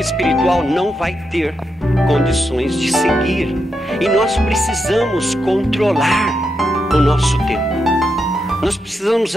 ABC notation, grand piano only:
X:1
M:4/4
L:1/8
Q:1/4=188
K:Em
V:1 name="Grand piano"
e g a f g4- | g2 z2 [Gdeg] [EGBe] z2 | z2 [Adfa] [Fcdf] z3 ^c | d e g _a =a f d c- |
c2 z3 a c' _b | b c' d' e' d' b g e | f a c' _b =b d' z2 |]
V:2 name="Grand piano"
z [G,B,C] z6 | z3 [F,G,D]3 z2 | [E,F,C]4- [E,F,C] [E,F,C] z2 | [G,A,B,]3 [G,A,B,] z4 |
[G,CB]8 | z [G,DF]6- [G,DF] | [F,CE] z6 z |]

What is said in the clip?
espiritual, não vai ter condições de seguir. E nós precisamos controlar o nosso tempo. Nós precisamos